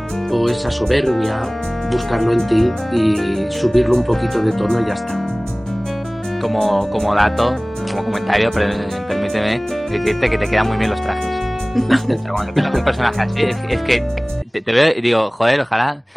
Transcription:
Already playing: tenor saxophone D#4
0.09 upright bass G1, nylon-string guitar G3 A#3 F4 A4, tenor saxophone F4, shaker
0.28 tenor saxophone D4, shaker
0.47 nylon-string guitar A#3 F4 A4, shaker
0.67 upright bass D2, tenor saxophone D4, shaker
0.86 upright bass D2, nylon-string guitar D3, shaker
1.05 upright bass D2, nylon-string guitar A#3 F4 A4, tenor saxophone C4, shaker
1.24 shaker
1.43 nylon-string guitar A#3 D#4 G#4, tenor saxophone A#3, shaker
1.63 upright bass F1, nylon-string guitar F3, shaker
1.81 shaker
2.01 nylon-string guitar A#3 D#4 G#4, shaker
2.20 upright bass C2, shaker
2.39 upright bass A#1, nylon-string guitar A#2 G#3 C4 D4, shaker
2.58 upright bass F2, nylon-string guitar G#3 C4 D4, shaker
2.77 tenor saxophone C4, shaker
2.96 tenor saxophone D#4, shaker
3.15 upright bass D#2, nylon-string guitar D#3 A#3 C4 G4, tenor saxophone F4, shaker
3.35 tenor saxophone D4, shaker
3.54 nylon-string guitar A#3 C4 G4, shaker
3.73 upright bass A#1, tenor saxophone D4, shaker
3.93 upright bass A#1, nylon-string guitar A#2, shaker
4.12 upright bass A#1, nylon-string guitar A#3 C4 G4, tenor saxophone C4, shaker
4.31 shaker
4.46 tenor saxophone C4
4.51 nylon-string guitar G3 C#4, tenor saxophone A#3, shaker
4.69 upright bass D#2, nylon-string guitar D#3, shaker
4.89 shaker
5.08 nylon-string guitar G3 C#4 E4, shaker
5.28 upright bass A#1, shaker
5.47 upright bass A#1, nylon-string guitar A#2, shaker
5.66 upright bass A#1, nylon-string guitar G3 C#4 E4, shaker
5.84 tenor saxophone C#4, shaker
6.04 tenor saxophone E4, shaker
6.23 upright bass G#1, nylon-string guitar G#2 G3 C4 D#4, tenor saxophone F4, shaker
6.42 tenor saxophone D4, shaker
6.61 nylon-string guitar G3 C4, shaker
6.80 upright bass D#2, tenor saxophone D4, shaker
6.99 upright bass D#2, nylon-string guitar D#3, shaker
7.19 upright bass D#2, nylon-string guitar G3 C4 D#4, tenor saxophone C4, shaker
7.37 shaker
7.57 tenor saxophone A3, shaker
7.76 upright bass A1, nylon-string guitar A2 G3 C#4 F4, shaker
7.95 shaker
8.14 nylon-string guitar G3 C#4 F4, shaker
8.33 upright bass E2, shaker
8.52 upright bass E2, nylon-string guitar G3 C#4 F4, shaker
8.71 upright bass E2, shaker
8.91 tenor saxophone B3, shaker
9.10 nylon-string guitar A3 C4 F4, tenor saxophone D4, shaker
9.29 upright bass D2, nylon-string guitar D3, shaker
9.48 tenor saxophone F4, shaker
9.68 nylon-string guitar A3 C4 F4, tenor saxophone D4, shaker
9.87 upright bass A1, tenor saxophone F4, shaker
10.06 upright bass A1, nylon-string guitar A2, shaker
10.26 upright bass A1, nylon-string guitar A3 C4 F4, tenor saxophone D#4, shaker
10.45 tenor saxophone F4, shaker
10.64 nylon-string guitar A3 C4 F#4, tenor saxophone G4, shaker
10.83 upright bass D2, nylon-string guitar D3, tenor saxophone F#4, shaker
11.02 shaker
11.21 nylon-string guitar A3 C4 F#4, shaker
11.40 upright bass A1, shaker
11.59 upright bass A1, nylon-string guitar A2, shaker
11.78 upright bass A1, nylon-string guitar A3 C4 F#4, shaker
11.98 shaker
12.17 shaker
12.36 upright bass D2, nylon-string guitar D3 G3 C4 F4, shaker
12.55 nylon-string guitar G3 C4 F4, tenor saxophone C4, shaker
12.74 upright bass D2, shaker
12.79 tenor saxophone A#3
12.94 tenor saxophone G#3, shaker
13.13 upright bass A1, nylon-string guitar A2 G3 C4 F4, shaker
13.18 tenor saxophone A3
13.32 tenor saxophone A#3, shaker
13.51 shaker
13.56 tenor saxophone C4
13.71 upright bass D2, nylon-string guitar F3 A3 D4, tenor saxophone E4, shaker
13.89 upright bass B1, nylon-string guitar B2, shaker
13.94 tenor saxophone D4
14.09 shaker
14.29 upright bass B1, shaker

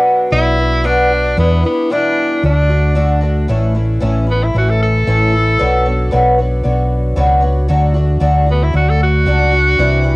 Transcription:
Already playing: twelve-string acoustic guitar B2 F#3 B3 D4 F#4
0.31 fingered electric bass B1, twelve-string acoustic guitar F#3 B3 D4 F#4, tenor saxophone E4
0.58 twelve-string acoustic guitar B3 D4 F#4
0.84 twelve-string acoustic guitar B2 F#3 B3 D4 F#4, tenor saxophone D4
1.10 twelve-string acoustic guitar B3 D4 F#4
1.37 twelve-string acoustic guitar E2 B2 E3 G3 D4 E4, fingered electric bass E2, tenor saxophone B3
1.64 twelve-string acoustic guitar E3 G3 D4 E4, tenor saxophone B3
1.90 twelve-string acoustic guitar E2 B2 E3 G3 D4 E4, tenor saxophone D4
2.43 fingered electric bass D2, twelve-string acoustic guitar D3 A3 D4 F#4, tenor saxophone D4
2.69 twelve-string acoustic guitar A3 D4 F#4
2.95 twelve-string acoustic guitar D3 A3 D4 F#4
3.21 twelve-string acoustic guitar A3 D4 F#4
3.48 fingered electric bass A1, twelve-string acoustic guitar A2 E3 A3 C#4 E4
3.75 twelve-string acoustic guitar A3 C#4 E4
4.00 fingered electric bass A1, twelve-string acoustic guitar A2 E3 A3 C#4 E4
4.27 twelve-string acoustic guitar A3 C#4 E4
4.31 tenor saxophone B3
4.44 tenor saxophone E4
4.54 fingered electric bass A1, twelve-string acoustic guitar E3 A3 C#4 E4, tenor saxophone F#4
4.70 tenor saxophone A4
4.83 tenor saxophone A4
5.07 fingered electric bass A1, twelve-string acoustic guitar A2 E3 A3 C#4 E4
5.33 twelve-string acoustic guitar A3 C#4 E4
5.59 fingered electric bass B1, twelve-string acoustic guitar B2 F#3 B3 D4 F#4 C#5
5.86 twelve-string acoustic guitar B3 D4 F#4 C#5
6.11 fingered electric bass B1, twelve-string acoustic guitar B2 F#3 B3 D4 F#4 C#5
6.38 twelve-string acoustic guitar B3 D4 F#4 C#5
6.63 fingered electric bass B1, twelve-string acoustic guitar B3 D4 F#4 C#5
7.16 fingered electric bass C#2, twelve-string acoustic guitar B2 F#3 B3 D4 F#4 C#5
7.41 twelve-string acoustic guitar B3 D4 F#4 C#5
7.68 fingered electric bass D2, twelve-string acoustic guitar D3 F#3 A3 D4 F#4
7.94 twelve-string acoustic guitar A3 D4 F#4
8.20 fingered electric bass D2, twelve-string acoustic guitar D3 F#3 A3 D4 F#4
8.46 twelve-string acoustic guitar A3 D4 F#4
8.51 tenor saxophone B3
8.63 tenor saxophone E4
8.73 fingered electric bass D2, twelve-string acoustic guitar F#3 A3 D4 F#4, tenor saxophone F#4
8.90 tenor saxophone A4
9.03 tenor saxophone F#4
9.26 fingered electric bass C#2, twelve-string acoustic guitar D3 F#3 A3 D4 F#4
9.53 twelve-string acoustic guitar A3 D4 F#4
9.78 fingered electric bass C2, twelve-string acoustic guitar C3 E3 G3 D4 E4
10.04 twelve-string acoustic guitar G3 D4 E4

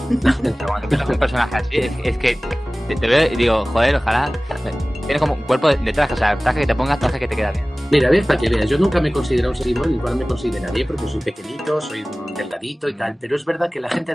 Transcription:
Already playing: detuned saw bass C#2, violin section F5 C#6
0.22 detuned saw bass C#2, kick, closed hi-hat
0.45 nylon-string guitar C#4, open hi-hat
0.60 detuned saw bass C#2, synth stab B3 D#4 E4 G#4, cross-stick, claves
0.68 kick, cross-stick, closed hi-hat
0.83 detuned saw bass B1, nylon-string guitar A3, synth stab B3 D#4 E4 G#4
0.90 open hi-hat
1.06 synth stab A3 C#4 D4 F#4, closed hi-hat
1.13 detuned saw bass B1, kick, closed hi-hat
1.29 claves
1.36 open hi-hat
1.51 detuned saw bass B1, synth stab A3 C#4 D4 F#4, cross-stick, closed hi-hat
1.59 kick, cross-stick, closed hi-hat
1.75 detuned saw bass B1
1.82 synth stab A3 C#4 D4 F#4, open hi-hat
2.05 detuned saw bass D#1, nylon-string guitar F#4, kick, closed hi-hat
2.28 open hi-hat
2.43 detuned saw bass D#1, synth stab C#4 F4 F#4 A#4, nylon-string guitar G#4, cross-stick, claves
2.51 kick, cross-stick, closed hi-hat
2.66 detuned saw bass A#1, synth stab C#4 F4 F#4 A#4
2.74 nylon-string guitar G4, open hi-hat
2.89 synth stab G#3 C4 C#4 F4
2.97 detuned saw bass A#1, kick, closed hi-hat
3.12 nylon-string guitar F4
3.19 open hi-hat
3.35 detuned saw bass A#1, synth stab G#3 C4 C#4 F4, cross-stick, closed hi-hat
3.42 kick, cross-stick, closed hi-hat
3.58 detuned saw bass C#2
3.65 synth stab B3 D#4 E4 G#4, open hi-hat
3.88 detuned saw bass C#2, kick, closed hi-hat
4.11 nylon-string guitar F#4, open hi-hat
4.26 detuned saw bass C#2, synth stab B3 D#4 E4 G#4, cross-stick, claves
4.34 kick, cross-stick, closed hi-hat
4.49 detuned saw bass B1, synth stab B3 D#4 E4 G#4, nylon-string guitar A4
4.57 open hi-hat
4.72 synth stab A3 C#4 D4 F#4, closed hi-hat
4.80 detuned saw bass F#1, kick, closed hi-hat
4.95 claves
5.03 synth stab A3 C#4 D4 F#4, open hi-hat
5.18 detuned saw bass B1, cross-stick, closed hi-hat
5.26 kick, cross-stick, closed hi-hat
5.41 detuned saw bass B1
5.49 synth stab A3 C#4 D4 F#4, open hi-hat
5.71 detuned saw bass D#1, nylon-string guitar C#4, kick, closed hi-hat
5.94 open hi-hat
6.09 detuned saw bass D#1, synth stab C#4 F4 F#4 A#4, nylon-string guitar D#4, cross-stick, claves
6.17 kick, cross-stick, closed hi-hat
6.32 detuned saw bass A#1, synth stab C#4 F4 F#4 A#4
6.40 nylon-string guitar D#4, open hi-hat
6.55 synth stab G#3 C4 C#4 F4
6.63 detuned saw bass A#1, kick, closed hi-hat
6.78 nylon-string guitar C#4
6.86 open hi-hat
7.01 detuned saw bass A#1, synth stab G#3 C4 C#4 F4, cross-stick, closed hi-hat
7.09 kick, cross-stick, closed hi-hat
7.24 detuned saw bass C#2
7.32 synth stab B3 D#4 E4 G#4, open hi-hat
7.55 detuned saw bass C#2, kick, closed hi-hat
7.77 nylon-string guitar C#4, open hi-hat
7.93 detuned saw bass C#2, synth stab B3 D#4 E4 G#4, cross-stick, claves
8.00 kick, cross-stick, closed hi-hat
8.15 detuned saw bass B1, nylon-string guitar A3, synth stab B3 D#4 E4 G#4
8.23 open hi-hat
8.38 synth stab A3 C#4 D4 F#4, closed hi-hat
8.46 detuned saw bass B1, kick, closed hi-hat
8.61 claves
8.69 open hi-hat
8.84 detuned saw bass B1, synth stab A3 C#4 D4 F#4, cross-stick, closed hi-hat
8.92 kick, cross-stick, closed hi-hat
9.07 detuned saw bass B1
9.15 synth stab A3 C#4 D4 F#4, open hi-hat
9.38 detuned saw bass D#1, nylon-string guitar F#4, kick, closed hi-hat
9.61 open hi-hat
9.76 detuned saw bass D#1, synth stab C#4 F4 F#4 A#4, nylon-string guitar G#4, cross-stick, claves
9.84 kick, cross-stick, closed hi-hat
9.99 detuned saw bass A#1, synth stab C#4 F4 F#4 A#4
10.07 nylon-string guitar G4, open hi-hat
10.22 synth stab G#3 C4 C#4 F4
10.29 detuned saw bass A#1, kick, closed hi-hat
10.45 nylon-string guitar F4
10.52 open hi-hat
10.68 detuned saw bass A#1, synth stab G#3 C4 C#4 F4, cross-stick, closed hi-hat
10.75 kick, cross-stick, closed hi-hat
10.91 detuned saw bass C#2
10.98 synth stab B3 D#4 E4 G#4, open hi-hat
11.21 closed hi-hat
11.36 open hi-hat
11.44 nylon-string guitar E4, open hi-hat
11.59 synth stab B3 D#4 E4 G#4, cross-stick, claves
11.67 cross-stick, closed hi-hat
11.82 synth stab B3 D#4 E4 G#4, nylon-string guitar C#4
11.90 open hi-hat, claves
12.05 synth stab A3 C#4 D4 F#4, closed hi-hat
12.13 closed hi-hat
12.28 claves
12.35 synth stab A3 C#4 D4 F#4, open hi-hat

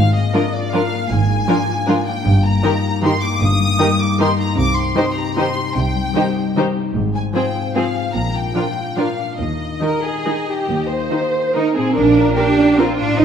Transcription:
Already playing: double bass section G#1, cello section G#2, harp G#2 F4, violin section F5
0.14 harp A#3, violin section D#5
0.34 viola section F3 D4, harp D4, violin section F4 A#4
0.53 harp F4, violin section D5
0.73 viola section F3 D4, harp D4, violin section F4 A#4 F5
0.93 harp A#3
1.10 double bass section G#1, harp G#2, cello section G#2, violin section G#5
1.29 harp G#3
1.48 viola section F3 D4, harp D4, violin section F4 A#4
1.68 harp F4
1.88 viola section F3 D4, harp D4, violin section F4 A#4
2.07 harp A#3, violin section G5
2.25 double bass section G1, harp G2, cello section G2
2.44 harp A#3, violin section A#5
2.64 viola section D#3 D#4, harp D#4, violin section G4 A#4
2.83 harp G4
3.03 viola section D#3 D#4, harp D#4, violin section G4 A#4 C6
3.22 harp A#3, violin section D6
3.41 double bass section G1, cello section G2, harp G2, violin section D#6
3.59 harp G3
3.79 viola section D#3 D#4, harp D#4, violin section G4 A#4
3.98 harp G4, violin section D6
4.19 viola section D#3 D#4, harp D#4, violin section G4 A#4 C6
4.39 harp A#3, violin section A#5
4.58 double bass section C2, harp C3, cello section C3, violin section D6
4.76 harp C4, violin section C6
4.96 viola section D#3 D#4, violin section G4 C5
5.17 harp G4, violin section A#5
5.37 viola section D#3 D#4, harp D#4, violin section G4 C5 C6
5.57 harp C4
5.76 double bass section C2, cello section C3, harp C3, violin section G5
5.95 harp G3
6.16 viola section D#3 D#4, harp D#4, violin section G4 C5
6.37 harp G4
6.57 viola section D#3 D#4, harp D#4, violin section G4 C5
6.77 harp C4
6.95 double bass section G#1, cello section G#2, harp G#2
7.14 harp C4, violin section G#5
7.34 viola section F3 C4, harp F4, violin section G#4 C5 G5
7.55 harp C5
7.75 viola section F3 C4, harp F4, violin section G#4 C5 F5
7.96 harp C4
8.14 double bass section A#1, harp A#2, cello section A#2, violin section A#5
8.34 harp D4, violin section G5
8.55 viola section F3 D4, harp F4, violin section F4 A#4
8.76 harp A#4
8.97 viola section F3 D4, harp F4, violin section F4 A#4 F5
9.19 harp D4
9.38 double bass section D#2, cello section D#2, harp D#3, violin section D#5
9.60 harp D#4
9.81 viola section D#3 D#4, harp G4, violin section A#4
10.04 violin section G#4, harp A#4
10.26 viola section D#3 D#4, harp G4
10.48 harp D#4, violin section G4
10.68 double bass section D#2, cello section D#2, harp D#3
10.89 harp A#3, violin section C5
11.11 viola section D#3 D#4, harp G4
11.33 harp A#4
11.55 viola section D#3 D#4, cello section D#4, harp G4, violin section A#4
11.76 harp A#2 D#4, cello section C4, violin section G#4
11.82 harp D4
11.87 harp F4
11.91 harp A#4
11.95 double bass section A#1, cello section D4, violin section A#4
12.36 cello section D4, viola section F4 A#4, violin section G4 F5
12.78 cello section C4, violin section F4 F5, viola section F4 A#4
12.99 harp A2, cello section D4
13.06 harp C4
13.10 harp F4
13.15 harp C5
13.19 double bass section A1, cello section D#4, violin section C5

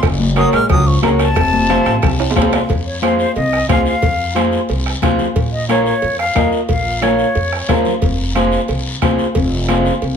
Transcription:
0.03 upright bass F#1, bombo low, bombo rim, cowbell, long guiro
0.20 high conga
0.36 trombone F#3, clean electric guitar F#4 A#4 C#5, flute D#6, bombo rim, high conga, short guiro
0.53 upright bass A#1, trombone G#3, flute F6, bombo rim, short guiro
0.69 upright bass C#2, trombone F#3, flute D#6, bombo low, bombo rim, cowbell, low conga, long guiro
0.87 trombone F3, flute C#6
1.02 upright bass C#2, trombone C#3, clean electric guitar F#4 A#4 C#5, flute A#5, bombo rim, high conga, low timbale, short guiro
1.19 trombone C3, flute A5, bombo rim, short guiro
1.36 upright bass F1, bombo low, bombo rim, cowbell, long guiro
1.53 high conga
1.69 clean electric guitar F4 A4 C5, bombo rim, high conga, short guiro
1.86 upright bass A1, bombo rim, short guiro
2.02 upright bass C2, bombo low, bombo rim, cowbell, low conga, long guiro
2.20 high timbale
2.31 low timbale
2.35 upright bass C2, clean electric guitar F4 A4 C5, bombo low, bombo rim, high conga, short guiro
2.42 low timbale
2.52 bombo rim, low timbale, short guiro
2.69 upright bass F2, bombo low, cowbell, high conga, long guiro
2.86 flute C#5
3.02 clean electric guitar F4 G#4 C5, flute C5, bombo rim, cowbell, high conga, short guiro
3.19 flute C5, short guiro
3.36 upright bass C2, flute D#5, cowbell, high conga, long guiro
3.53 bombo rim
3.69 upright bass C2, clean electric guitar F4 G#4 C5, flute F5, bombo low, bombo rim, cowbell, high conga, low timbale, short guiro
3.86 flute F5, short guiro
4.02 upright bass F2, bombo low, cowbell, high conga, long guiro
4.35 clean electric guitar F4 G#4 C5, bombo rim, cowbell, high conga, short guiro
4.52 short guiro
4.69 upright bass C2, cowbell, high conga, long guiro
4.86 bombo rim
5.02 upright bass C2, clean electric guitar F4 G#4 C5, bombo low, bombo rim, cowbell, high conga, low conga, short guiro
5.19 low conga, short guiro
5.36 upright bass A#1, bombo low, cowbell, high conga, long guiro
5.52 flute D#5
5.69 clean electric guitar F4 A#4 C#5, flute C#5, bombo rim, cowbell, high conga, short guiro
5.86 flute C#5, short guiro
6.02 upright bass F2, cowbell, high conga, long guiro
6.19 flute F5, bombo rim
6.35 upright bass F2, clean electric guitar F4 A#4 D#5, bombo low, bombo rim, cowbell, high conga, short guiro
6.52 short guiro
6.69 upright bass A#1, flute F5, bombo low, cowbell, high conga, long guiro
7.01 clean electric guitar F4 A#4 C#5, flute C#5, bombo rim, cowbell, high conga, short guiro
7.19 short guiro
7.35 upright bass F2, cowbell, high conga, long guiro
7.53 bombo rim
7.68 upright bass F2, clean electric guitar F4 A#4 C5, bombo low, bombo rim, cowbell, high conga, low conga, low timbale, short guiro
7.85 low conga, short guiro
8.02 upright bass F1, bombo low, cowbell, high conga, long guiro
8.35 clean electric guitar F4 G#4 C5, bombo rim, cowbell, high conga, short guiro
8.52 short guiro
8.68 upright bass C2, cowbell, high conga, long guiro
9.02 upright bass C2, clean electric guitar F4 G#4 C5, bombo low, bombo rim, cowbell, high conga, short guiro
9.19 short guiro
9.35 upright bass F1, bombo low, cowbell, high conga, long guiro
9.68 clean electric guitar F4 G#4 C5, bombo rim, cowbell, high conga, short guiro
9.85 short guiro
10.02 upright bass C2, cowbell, high conga, long guiro

